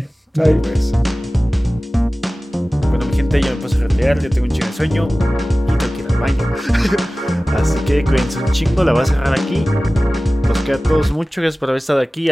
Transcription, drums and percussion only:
0.45 kick, closed hi-hat
0.64 snare, closed hi-hat
0.75 kick, closed hi-hat
0.93 kick, closed hi-hat
1.05 snare, clap, closed hi-hat
1.24 closed hi-hat
1.35 kick, closed hi-hat
1.53 kick, snare, closed hi-hat
1.65 closed hi-hat
1.83 closed hi-hat
1.94 kick, closed hi-hat
2.13 closed hi-hat
2.23 snare, clap, closed hi-hat
2.42 closed hi-hat
2.53 closed hi-hat
2.72 closed hi-hat
2.83 kick, closed hi-hat
3.01 snare, closed hi-hat
3.13 kick, closed hi-hat
3.31 kick, closed hi-hat
3.42 snare, clap, closed hi-hat
3.61 closed hi-hat
3.72 kick, closed hi-hat
3.90 kick, snare, closed hi-hat
4.02 closed hi-hat
4.20 closed hi-hat
4.32 kick, closed hi-hat
4.50 closed hi-hat
4.61 snare, clap, closed hi-hat
4.80 closed hi-hat
4.91 closed hi-hat
5.10 closed hi-hat
5.21 kick, closed hi-hat
5.39 snare, closed hi-hat
5.50 kick, closed hi-hat
5.68 kick, closed hi-hat
5.80 snare, clap, closed hi-hat
5.99 closed hi-hat
6.09 kick, closed hi-hat
6.28 kick, snare, closed hi-hat
6.39 closed hi-hat
6.57 closed hi-hat
6.69 kick, closed hi-hat
6.88 closed hi-hat
6.98 snare, clap, closed hi-hat
7.17 closed hi-hat
7.28 closed hi-hat
7.47 closed hi-hat
7.58 kick, closed hi-hat
7.76 snare, closed hi-hat
7.88 kick, closed hi-hat
8.06 kick, closed hi-hat
8.17 snare, clap, closed hi-hat
8.36 closed hi-hat
8.47 kick, closed hi-hat
8.66 kick, snare, closed hi-hat
8.77 closed hi-hat
8.95 closed hi-hat
9.07 kick, closed hi-hat
9.26 closed hi-hat
9.36 snare, clap, closed hi-hat
9.55 closed hi-hat
9.66 closed hi-hat
9.85 closed hi-hat
9.96 kick, closed hi-hat
10.14 snare, closed hi-hat
10.26 kick, closed hi-hat
10.44 kick, closed hi-hat
10.55 snare, clap, closed hi-hat
10.74 closed hi-hat
10.85 kick, closed hi-hat
11.03 kick, snare, closed hi-hat

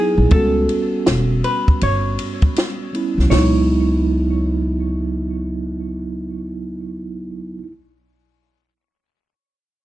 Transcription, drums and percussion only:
0.31 kick, ride
0.69 ride
1.06 snare, hi-hat pedal, ride
1.44 ride
1.68 kick
1.81 ride
2.19 ride
2.42 kick, ride
2.56 snare, hi-hat pedal, ride
2.94 ride
3.19 snare
3.31 snare, floor tom, open hi-hat

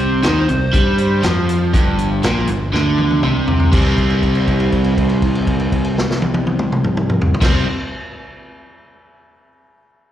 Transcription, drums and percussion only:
0.23 snare, closed hi-hat
0.49 closed hi-hat
0.74 kick, closed hi-hat
0.98 closed hi-hat
1.23 snare, closed hi-hat
1.49 closed hi-hat
1.74 kick, closed hi-hat
1.99 closed hi-hat
2.23 snare, closed hi-hat
2.47 closed hi-hat
2.74 snare
2.98 high tom
3.11 high tom
3.23 mid tom
3.48 floor tom
3.60 floor tom
3.73 kick, crash
3.98 kick, crash
4.10 crash
4.23 kick, crash
4.35 crash
4.48 kick, crash
4.60 crash
4.72 kick, crash
4.84 crash
4.97 kick, crash
5.09 crash
5.22 kick, crash
5.35 crash
5.47 kick, crash
5.60 crash
5.72 kick, crash
5.85 crash
5.98 snare
6.11 snare
6.22 high tom
6.34 high tom
6.47 high tom
6.59 mid tom
6.72 mid tom
6.84 mid tom
6.97 mid tom
7.10 mid tom
7.21 floor tom
7.34 floor tom
7.42 kick, snare, crash

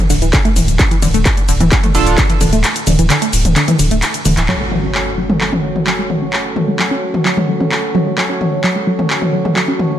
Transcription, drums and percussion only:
0.10 open hi-hat, ride, shaker
0.22 closed hi-hat, shaker
0.33 kick, clap, closed hi-hat, ride, shaker
0.45 closed hi-hat, shaker
0.56 open hi-hat, mid tom, ride, shaker
0.68 closed hi-hat, shaker
0.79 kick, clap, closed hi-hat, ride, shaker
0.91 closed hi-hat, shaker
1.02 open hi-hat, mid tom, ride, shaker
1.14 closed hi-hat, shaker
1.26 kick, clap, closed hi-hat, ride, shaker
1.37 closed hi-hat, shaker
1.49 open hi-hat, ride, shaker
1.60 closed hi-hat, mid tom, shaker
1.72 kick, clap, closed hi-hat, ride, shaker
1.83 closed hi-hat, mid tom, shaker
1.95 open hi-hat, ride, shaker
2.07 closed hi-hat, shaker
2.18 kick, clap, closed hi-hat, ride, shaker
2.30 closed hi-hat, shaker
2.41 open hi-hat, mid tom, ride, shaker
2.53 closed hi-hat, shaker
2.64 clap, closed hi-hat, ride, shaker
2.76 closed hi-hat, shaker
2.87 open hi-hat, mid tom, ride, shaker
2.99 closed hi-hat, shaker
3.10 clap, closed hi-hat, ride, shaker
3.22 closed hi-hat, shaker
3.33 open hi-hat, ride, shaker
3.45 closed hi-hat, mid tom, shaker
3.56 clap, closed hi-hat, ride, shaker
3.68 closed hi-hat, mid tom, shaker
3.79 open hi-hat, ride, shaker
3.91 closed hi-hat, shaker
4.02 clap, closed hi-hat, ride, shaker
4.14 closed hi-hat, shaker
4.25 open hi-hat, mid tom, ride, shaker
4.37 clap, closed hi-hat, shaker
4.48 clap
4.72 mid tom
4.95 clap
5.30 mid tom
5.41 clap
5.53 mid tom
5.76 mid tom
5.87 clap
6.10 mid tom
6.33 clap
6.56 mid tom
6.79 clap
7.14 mid tom
7.25 clap
7.37 mid tom
7.60 mid tom
7.72 clap
7.95 mid tom
8.18 clap
8.41 mid tom
8.64 clap
8.99 mid tom
9.10 clap
9.22 mid tom
9.45 mid tom
9.56 clap
9.79 mid tom

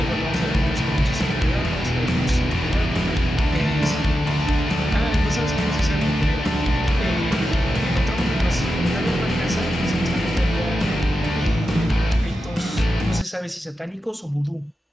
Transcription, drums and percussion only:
0.34 snare, crash
0.55 kick
0.77 crash
0.98 kick
1.20 snare, crash
1.42 kick
1.65 crash
2.08 snare, crash
2.29 kick
2.51 crash
2.73 kick
2.95 snare, crash
3.17 kick
3.38 kick, crash
3.83 snare, crash
4.04 kick
4.27 crash
4.49 kick
4.70 snare, crash
4.92 kick
5.14 kick, crash
5.58 snare, crash
5.79 kick
6.01 crash
6.23 kick
6.45 snare, crash
6.66 kick
6.88 kick, crash
7.32 snare, crash
7.53 kick
7.75 crash
7.97 kick
8.18 snare, crash
8.40 kick
8.63 snare
8.85 snare
9.06 snare
9.28 snare
9.50 snare
9.61 snare
9.71 snare
9.83 snare
9.94 snare
10.05 snare
10.16 snare
10.26 snare
10.36 kick, crash
10.80 snare, crash
11.03 kick
11.24 crash
11.46 kick
11.68 snare, crash
11.90 kick
12.11 kick, crash
12.56 snare, crash
12.78 kick
13.00 crash

